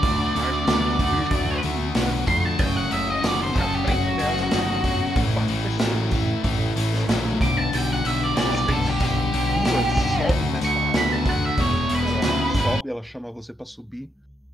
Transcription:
<<
  \new Staff \with { instrumentName = "Lead electric guitar" } { \time 4/4 \key d \major \tempo 4 = 94 d''2~ d''8 r4 c'''16 a''16 | g''16 fis''16 e''16 dis''16 d''16 c''16 a'16 g'16 fis'2 | r2. r8 d'''16 a''16 | g''16 fis''16 e''16 d''16 d''16 d''16 a'16 g'16 g'2 |
r8 cis'''8 b''16 a''16 fis''16 e''16 cis''8 b'4. | }
  \new Staff \with { instrumentName = "Twelve-string acoustic guitar" } { \time 4/4 \key d \major <d fis a d' fis'>8 <fis a d' fis'>16 <a d' fis'>16 <d fis a d' fis'>16 <a d' fis'>16 <fis a d' fis'>8. <a d' fis'>16 <fis a d' fis'>16 <a d' fis'>16 <d fis a d' fis'>8 <fis a d' fis'>16 <a d' fis'>16 | <fis, cis fis a cis' fis'>8 <fis a cis' fis'>16 <fis a cis' fis'>16 <fis, cis fis a cis' fis'>16 <fis a cis' fis'>16 <fis a cis' fis'>8. <fis a cis' fis'>16 <fis a cis' fis'>16 <fis a cis' fis'>16 <fis, cis fis a cis' fis'>8 <fis a cis' fis'>16 <fis a cis' fis'>16 | <a, e a cis' e' a'>8 <a cis' a'>16 <a cis' e' a'>16 <a, e a cis' e' a'>16 <a cis' e' a'>16 <a cis' e' a'>8. <a cis' e' a'>16 <a cis' e' a'>16 <a cis' e' a'>16 <a, e a cis' e' a'>8 <g b d' g'>8 | <b, g b d' g'>8 <g b d' g'>16 <b d' g'>16 <b, g b d' g'>16 <b d' g'>16 <g b d' g'>8. <b d' g'>16 <g b d' g'>16 <b d' g'>16 <b, g b d' g'>8 <g b d' g'>8 |
<d fis a d' fis'>8 <fis a d' fis'>16 <a d' fis'>16 <d fis a d' fis'>16 <a d' fis'>16 <fis a d' fis'>8 <e b e' gis'>16 <b e' gis'>16 <e b e' gis'>16 <b e' gis'>16 <e b e' gis'>8 <e b e' gis'>8 | }
  \new Staff \with { instrumentName = "Overdriven electric guitar" } { \clef bass \time 4/4 \key d \major <d a>8 <d a>8 <d b>8 <d a>8 <d a>8 <d a>8 <d b>8 <d a>8 | <fis, cis>8 <fis, cis>8 <fis, dis>8 <fis, cis>8 <fis, cis>8 <fis, cis>8 <fis, dis>8 <fis, cis>8 | <a, e>8 <a, e>8 <a, fis>8 <a, e>8 <a, e>8 <a, e>8 <a, fis>8 <g, d>8 | <g, d>8 <g, d>8 <g, e>8 <g, d>8 <g, d>8 <g, d>8 <g, e>8 <g, d>8 |
<d a>8 <d a>8 <d b>8 <d a>8 <e, b,>8 <e, b,>8 <e, cis>8 <e, b,>8 | }
  \new Staff \with { instrumentName = "Picked electric bass" } { \clef bass \time 4/4 \key d \major d,8 d,8 d,4 d,8 d,8 b,,8 f,8 | fis,,8 fis,,8 fis,,8 fis,,8 fis,,8 fis,,8 g,,4 | a,,8 a,,8 a,,4 a,,8 a,,8 bes,,8 b,,8 | b,,8 b,,8 b,,8 b,,8 b,,8 b,,8 b,,4 |
d,8 d,8 d,4 e,,8 e,,8 d,8 gis,,8 | }
  \new DrumStaff \with { instrumentName = "Drums" } \drummode { \time 4/4 <hho bd>8 hho8 <hho sn>8 <hho bd>8 <hho bd>8 hho8 <hho sn>8 <hho bd>8 | <hho bd>8 hho8 <hho sn>8 <hho bd>8 <hho bd>8 hho16 sn16 <hho sn>8 <hho bd>8 | <hho bd>8 hho8 <hho sn>8 <hho bd>8 <hho bd>8 hho16 sn16 <hho sn>8 <hho bd>8 | hho8 hho8 <hho sn>8 <hho bd>16 sn16 <hho bd>8 hho8 <hho sn>8 <hho bd>8 |
<hho bd>8 hho8 <hho sn>8 <hho bd>8 <hho bd>8 hho16 sn16 <hho sn>8 <hho bd>8 | }
>>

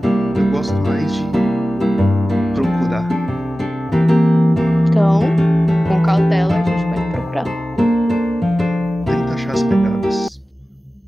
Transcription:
\new Staff \with { instrumentName = "Nylon-string guitar" } { \time 4/4 \key c \mixolydian \tempo 4 = 93 << { <g bes e'>8 <g bes e'>8. <g bes e'>8. <g bes e'>8. <g bes e'>8. <g bes e'>8 | <c' d' a'>8 r16 <c' d' a'>8. <c' d' a'>8 <bes c' g'>16 <bes c' g'>8. <bes c' g'>4 | <a cis' g'>16 <a cis' g'>8 <a cis' g'>8. <a cis' g'>8 <ees' a' c''>16 <ees' a' c''>8 <ees' a' c''>8. <ees' a' c''>8 | <d' a' c''>8 <d' a' c''>8. <d' a' c''>8. <bes e' g'>8. <bes e' g'>8. <bes e' g'>8 | } \\ { c4 g,4 c4 g,4 | f4 c4 e4 e4 | e4 e4 f4 c4 | bes4 f4 c4 g4 | } >> }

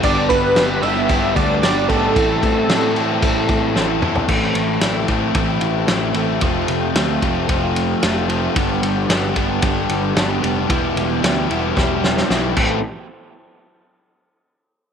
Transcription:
<<
  \new Staff \with { instrumentName = "Synth bell" } { \time 4/4 \key a \minor \tempo 4 = 112 d'''8 b''4 e'''4 d'''8 d'''8 a''8~ | a''2.~ a''8 r8 | r1 | r1 |
r1 | r1 | r1 | }
  \new Staff \with { instrumentName = "Analog synth lead" } { \time 4/4 \key a \minor d''8 b'4 e''4 d''8 d''8 a'8~ | a'2.~ a'8 r8 | r1 | r1 |
r1 | r1 | r1 | }
  \new Staff \with { instrumentName = "Overdriven electric guitar" } { \time 4/4 \key a \minor <b d' g'>4 <b d' g'>8 <b d' g'>8 <b d' g'>4 <b d' g'>8 <b d' g'>8 | <e c' e'>4 <e c' e'>8 <e c' e'>8 <e c' e'>4 <e c' e'>8 <e c' e'>8 | <e a c'>4 <e a c'>8 <e a c'>8 <e a c'>4 <e a c'>8 <e a c'>8 | <f a c'>4 <f a c'>8 <f a c'>8 <f a c'>4 <f a c'>8 <f a c'>8 |
<g b d'>4 <g b d'>8 <g b d'>8 <g b d'>4 <g b d'>8 <g b d'>8 | <g b e'>4 <g b e'>8 <g b e'>8 <g b e'>4 <g b e'>8 <e a c'>8 | r1 | }
  \new Staff \with { instrumentName = "Overdriven electric guitar" } { \time 4/4 \key a \minor <g, d g b d' g'>4 <g, d g b d' g'>8 <g, d g b d' g'>8 <g, d g b d' g'>4 <g, d g b d' g'>8 <g, d g b d' g'>8 | <a, e c' e' a'>4 <a, e c' e' a'>8 <a, e c' e' a'>8 <a, e c' e' a'>4 <a, e c' e' a'>8 <a, e c' e' a'>8 | <a, e a c' e'>4 <a, e a c' e'>8 <a, e a c' e'>8 <a, e a c' e'>4 <a, e a c' e'>8 <a, e a c' e'>8 | <f, c f a c' f'>4 <f, c f a c' f'>8 <f, c f a c' f'>8 <f, c f a c' f'>4 <f, c f a c' f'>8 <f, c f a c' f'>8 |
<g, d g b d' g'>4 <g, d g b d' g'>8 <g, d g b d' g'>8 <g, d g b d' g'>4 <g, d g b d' g'>8 <g, d g b d' g'>8 | <e, b, e g e' g'>4 <e, b, e g e' g'>8 <e, b, e g e' g'>8 <e, b, e g e' g'>4 <e, b, e g e' g'>8 <a, e a c' e'>8 | r1 | }
  \new Staff \with { instrumentName = "Picked electric bass" } { \clef bass \time 4/4 \key a \minor g,,8 g,,8 g,,8 g,,8 g,,8 d,8 g,,8 gis,,8 | a,,8 a,,8 a,4 a,,8 a,8 a,,8 e,8 | a,,8 a,,8 a,,8 a,,8 a,,8 a,,8 a,,8 a,,8 | f,,8 f,,8 d,8 f,,8 f,,4 f,,4 |
g,,8 g,,8 g,,8 g,,8 g,,8 g,,8 g,,8 f,,8 | e,,8 e,,8 d,8 e,,8 e,,4 b,,8 a,,8 | r1 | }
  \new DrumStaff \with { instrumentName = "Drums" } \drummode { \time 4/4 <cymc bd>8 <cymc bd>8 <cymc sn>8 cymc8 <cymc bd>8 <cymc bd>8 <cymc sn>8 <cymc bd>8 | <cymc bd>8 <cymc bd>8 <cymc sn>8 cymc8 <cymc bd>8 <cymc bd>8 sn8 toml16 tomfh16 | <cymc bd>8 cymr8 <cymr sn>8 <bd cymr>8 <bd cymr>8 cymr8 <cymr sn>8 cymr8 | <bd cymr>8 cymr8 <cymr sn>8 <bd cymr>8 <bd cymr>8 cymr8 <cymr sn>8 cymr8 |
<bd cymr>8 cymr8 <cymr sn>8 <bd cymr>8 <bd cymr>8 cymr8 <cymr sn>8 cymr8 | <bd cymr>8 cymr8 <cymr sn>8 cymr8 <bd sn>8 sn16 sn16 sn8 <cymc bd>8 | r4 r4 r4 r4 | }
>>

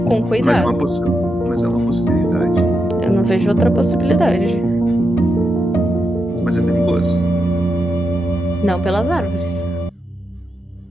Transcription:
<<
  \new Staff \with { instrumentName = "Violin" } { \time 3/4 \key bes \major \tempo 4 = 111 r4 d''4 d''4 | r4 ees''4 ees''4 | r4 d''4 d''4 | r4 ees''4 ees''4 |
d''2.~ | d''2. | }
  \new Staff \with { instrumentName = "Grand piano" } { \time 3/4 \key bes \major \tuplet 3/2 { bes,8 bes8 f8 d'8 bes'8 f'8 d''8 f'8 bes'8 } | \tuplet 3/2 { bes,8 bes8 f8 ees'8 a'8 f'8 ees''8 f'8 a'8 } | \tuplet 3/2 { bes,8 bes8 f8 d'8 bes'8 f'8 d''8 f'8 bes'8 } | \tuplet 3/2 { bes,8 bes8 f8 ees'8 a'8 f'8 ees''8 f'8 a'8 } |
<bes, f bes d' bes' d''>2.~ | <bes, f bes d' bes' d''>2. | }
  \new Staff \with { instrumentName = "Cello" } { \clef bass \time 3/4 \key bes \major r4 f,4 f,4 | r4 f,4 f,4 | r4 f,4 f,4 | r4 f,4 f,4 |
f,2.~ | f,2. | }
>>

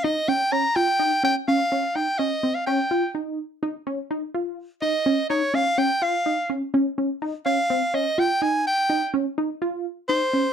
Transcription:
<<
  \new Staff \with { instrumentName = "Soprano saxophone" } { \time 11/8 \key ees \mixolydian \tempo 4 = 125 ees''8 g''8 bes''8 g''4 g''8 f''4 g''8 ees''8. f''16 | g''4 r2. r8 ees''4 | des''8 f''8 g''8 f''4 r2 f''4 | ees''8 g''8 aes''8 g''4 r2 c''4 | }
  \new Staff \with { instrumentName = "Synth arpeggio sound" } { \time 11/8 \key ees \mixolydian ees'8 des'8 des'8 f'8 ees'8 des'8 des'8 des'8 ees'8 des'8 c'8 | des'8 f'8 ees'4 ees'8 des'8 ees'8 f'4 ees'8 des'8 | ees'8 des'8 des'8 f'8 ees'8 des'8 des'8 des'8 ees'8 des'8 c'8 | des'8 f'8 ees'4 ees'8 des'8 ees'8 f'4 ees'8 des'8 | }
>>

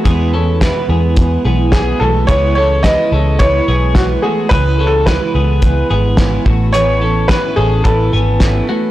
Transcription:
<<
  \new Staff \with { instrumentName = "Upright piano" } { \time 4/4 \key cis \minor \tempo 4 = 108 r2. gis'8 a'8 | cis''8 cis''8 dis''4 cis''4 fis'8 gis'8 | \tuplet 3/2 { b'4 a'8 } b'2 r4 | cis''4 b'8 gis'8 a'4. r8 | }
  \new Staff \with { instrumentName = "Clean electric guitar" } { \time 4/4 \key cis \minor <b gis'>8 <cis' a'>8 <e' b'>8 <b gis'>4 <b gis'>4 <a fis'>8 | <b gis'>8 <cis' a'>8 <e' b'>8 <cis' a'>8 <e' b'>8 <b gis'>4 <a fis'>8 | <b gis'>8 <cis' a'>8 <e' b'>8 <b gis'>4 <b gis'>4 <a fis'>8 | <b gis'>8 <cis' a'>8 <e' b'>8 <cis' a'>8 <e' b'>8 <b gis''>4 <a fis'>8 | }
  \new Staff \with { instrumentName = "Twelve-string acoustic guitar" } { \time 4/4 \key cis \minor <e, b, e gis b e'>8 <e gis b e'>8 <e, b, e gis b e'>8 <e gis b e'>8 <e gis b e'>8 <e gis b e'>8 <e, b, e gis b e'>8 <e gis b e'>8 | <cis e gis b e'>8 <gis b e'>8 <cis e gis b e'>8 <gis b e'>8 <e gis b e'>8 <gis b e'>8 <cis e gis b e'>8 <gis b e'>8 | <cis e gis b e'>8 <gis b e'>8 <cis e gis b e'>8 <gis b e'>8 <e gis b e'>8 <gis b e'>8 <cis e gis b e'>8 <b cis' e'>8 | <a, e b cis' e'>8 <b cis' e'>8 <a, e b cis' e'>8 <b cis' e'>8 <e b cis' e'>8 <b cis' e'>8 <a, e b cis' e'>8 <b cis' e'>8 | }
  \new Staff \with { instrumentName = "Picked electric bass" } { \clef bass \time 4/4 \key cis \minor e,4~ e,16 r16 e,4 b,,4 b,,8 | cis,4~ cis,16 r16 cis,4 b,,4 r8 | cis,4~ cis,16 r16 cis,4 gis,,4 a,,8~ | a,,4~ a,,16 r16 a,,8 a,,8 gis,,4 r8 | }
  \new DrumStaff \with { instrumentName = "Drums" } \drummode { \time 4/4 <hh bd>4 <hh bd sn>4 <hh bd>4 <hh bd sn>4 | <hh bd>4 <hh bd sn>4 <hh bd>4 <hh bd sn>4 | <hh bd>4 <hh bd sn>4 <hh bd>4 <hh bd sn>8 bd8 | hh4 <hh bd sn>4 <hh bd>4 <hh bd sn>4 | }
>>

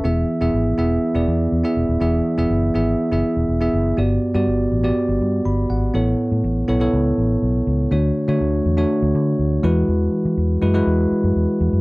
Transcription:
<<
  \new Staff \with { instrumentName = "Tine electric piano" } { \time 4/4 \key e \mixolydian \tempo 4 = 122 << { r1 | r1 | r2. b''8 fis''8~ | fis''8 r2. r8 |
r1 | r1 | } \\ { <b e' gis' e''>8 r16 <b e' gis' e''>8 r16 <b e' gis' e''>8 r16 <b e' gis' d''>8 r8 <b e' gis' e''>8 r16 | <b e' gis' e''>8 r16 <b e' gis' e''>8 r16 <b e' gis' e''>8 r16 <b e' gis' e''>8 r8 <b e' gis' e''>8 r16 | <b fis' g' d''>8 r16 <b fis' g' d''>8 r8 <b fis' g' d''>4~ <b fis' g' d''>16 r4 | <b e' a' cis''>4 r8 <b e' a' cis''>16 <b e' a' cis''>4~ <b e' a' cis''>16 r4 |
<a d' fis' cis''>8 r16 <a d' fis' cis''>8 r8 <a d' fis' cis''>4~ <a d' fis' cis''>16 r8 <gis e' fis' b'>8~ | <gis e' fis' b'>4 r8 <gis e' fis' b'>16 <gis e' fis' b'>4~ <gis e' fis' b'>16 r4 | } >> }
  \new Staff \with { instrumentName = "Tine electric piano" } { \clef bass \time 4/4 \key e \mixolydian e4. r2 r8 | e4. r2 r8 | g,4. r2 r8 | a,4. r2 r8 |
d4. r2 e8~ | e4 r2. | }
  \new Staff \with { instrumentName = "Fingered electric bass" } { \clef bass \time 4/4 \key e \mixolydian e,,8 r16 e,,16 gis,,8 e,,8 r16 e,,16 e,8 e,16 r16 e,,16 dis,,16 | e,,8 r16 e,,16 fis,,8 gis,,8 r16 fis,,16 r16 e,,16 e,,8 fis,,8 | g,,8 r16 g,16 g,,8 a,,8 r16 g,,16 g,8 g,,8 gis,,8 | a,,8 r16 a,16 a,,8 b,,8 cis,8 a,,8 b,,8 cis,8 |
d,8 r16 d16 d,8 e,8 r16 d,16 d8 d,8 e,8 | e,8 r16 e16 e,8 fis,8 e,8 r16 fis,16 e,16 r16 e,16 fis,16 | }
>>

